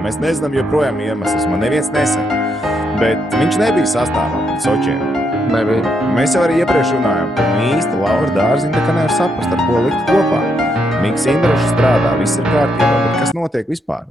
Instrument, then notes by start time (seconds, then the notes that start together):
grand piano
Already playing: D#2 D#3 G#4
0.22 G#3 C4 D#4
0.56 G#1 G#2
0.91 G#3 C4 D#4
1.25 D#2 D#3 G#4 C5 F5
1.61 G#3 C4 D#4 D#5
1.95 G#2 C4 C5 D#5 F#5
2.30 G#3 C4 D#4 F5
2.63 D#2 G#4 C5 D#5
2.98 G#3 C4 D#4 F5
3.32 G#2 C4 C5 D#5 F#5
3.66 G#3 C4 D#4 G#5
3.99 D#2
4.14 A#5
4.32 G#3 C4 D#4
4.48 G#5
4.64 C#3 F4 G5
5.00 G#3 C#4 F4
5.15 F5
5.32 G#2
5.50 E5
5.67 G#3 C#4 F4
5.84 G#4 C5 D#5
6.00 C3
6.17 F5
6.34 G#3 D#4 G#4
6.51 D#5
6.68 C3 G#4 C5 F5
7.02 G#3 D#4 G#4 D#5
7.37 A#2 D4 A#4 D5 G5
7.71 G#3 D4 F4 F5
8.06 F2 D#5
8.39 G#3 D4 F4 F5
8.73 A#2 D4 G5
9.08 G#3 D4 F4 G#5
9.41 F2
9.59 A#5
9.75 G#3 D4 F4
9.91 G#5
10.07 D#3 G4 C#5 D#5 G5
10.42 A#3 C#4 D#4
10.59 F5
10.76 A#2
10.91 D#5
11.09 A#3 C#4 D#4
11.28 G4 A#4 C#5
11.43 A#1 A#2
11.60 D#5
11.77 A#1 A#2
11.95 C#5
12.11 G3 C#4 D#4
12.45 A#1 A#2
12.80 A#2 C#4 C#5 F5 G#5
13.14 F3 C#4 F#5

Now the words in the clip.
Mēs nezinām joprojām iemeslus. Man neviens nesaka. Bet viņš nebija sastāvā pret Sočiem. Mēs jau arī iepriekš runājām, ka nu, īsti Laura Dārziņa nevar saprast, ar ko likt kopā. Mikls Indrašs strādā, viss ir kārtībā, bet kas notiek vispār?